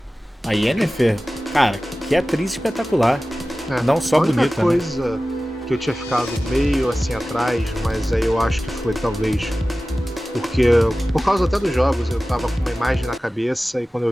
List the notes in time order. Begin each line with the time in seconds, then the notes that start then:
0.44 C4 E4 G4 A4 B4, kick, closed hi-hat
0.54 snare
0.63 snare, closed hi-hat
0.72 kick
0.81 snare, closed hi-hat
0.91 closed hi-hat
0.99 closed hi-hat
1.09 kick
1.18 closed hi-hat
1.27 snare
1.37 closed hi-hat
1.46 snare
1.55 snare, closed hi-hat
1.65 kick
1.73 closed hi-hat
1.83 snare
1.92 C4 E4 G4 A4 B4, kick, closed hi-hat
2.01 snare
2.11 closed hi-hat
2.20 kick
2.29 snare, closed hi-hat
2.48 closed hi-hat
2.57 kick
2.66 closed hi-hat
2.75 snare
2.85 closed hi-hat
3.03 snare, closed hi-hat
3.22 closed hi-hat
3.31 snare
3.40 C4 E4 G4 A4 B4, kick, closed hi-hat
3.50 snare
3.59 snare, closed hi-hat
3.68 kick
3.77 snare, closed hi-hat
3.87 closed hi-hat
3.96 closed hi-hat
4.05 kick
4.14 closed hi-hat
4.24 snare
4.33 closed hi-hat
4.43 snare
4.51 snare, closed hi-hat
4.61 kick
4.70 closed hi-hat
4.80 snare
4.88 C4 E4 G4 A4 B4
5.63 reverse cymbal
6.18 snare
6.28 snare
6.36 A1 C4 E4 G4 A4 B4, kick, closed hi-hat, downlifter
6.46 snare
6.55 snare, closed hi-hat
6.65 kick
6.74 snare, closed hi-hat
6.83 closed hi-hat
6.92 B1, closed hi-hat
7.02 kick
7.11 closed hi-hat
7.20 snare
7.29 closed hi-hat
7.39 snare
7.48 snare, closed hi-hat
7.57 kick
7.67 closed hi-hat
7.76 snare
7.85 A1 C4 E4 G4 A4 B4, kick, closed hi-hat
7.94 snare
8.03 closed hi-hat
8.13 kick
8.22 snare, closed hi-hat
8.40 B1, closed hi-hat
8.50 kick
8.59 closed hi-hat
8.68 snare
8.77 closed hi-hat
8.96 snare, closed hi-hat
9.14 closed hi-hat
9.24 snare
9.33 A1 C4 E4 G4 A4 B4, kick, closed hi-hat
9.42 snare
9.52 snare, closed hi-hat
9.61 kick
9.70 snare, closed hi-hat
9.80 closed hi-hat
9.88 B1, closed hi-hat
9.98 kick
10.07 closed hi-hat
10.17 snare
10.26 closed hi-hat
10.35 snare
10.44 snare, closed hi-hat
10.54 kick
10.63 E2, closed hi-hat
10.72 snare
10.81 A1 C4 E4 G4 A4 B4, kick, closed hi-hat
10.91 snare
11.00 closed hi-hat
11.09 kick
11.18 snare, closed hi-hat
11.37 B1, closed hi-hat
11.46 kick
11.55 closed hi-hat
11.65 snare
11.74 D2, closed hi-hat
11.92 snare, closed hi-hat
12.11 kick, closed hi-hat
12.20 snare
12.29 A1 D4 E4 A4 D5 E5, kick, closed hi-hat
12.39 snare
12.48 snare, closed hi-hat
12.57 kick
12.66 snare, closed hi-hat
12.76 closed hi-hat
12.85 B1, closed hi-hat
12.94 kick
13.03 closed hi-hat
13.13 snare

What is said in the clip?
A Yennefer, cara, que atriz espetacular. É, Não só bonita, né? coisa né? que eu tinha ficado meio assim atrás, mas aí eu acho que foi talvez porque, por causa até dos jogos, eu tava com uma imagem na cabeça e quando eu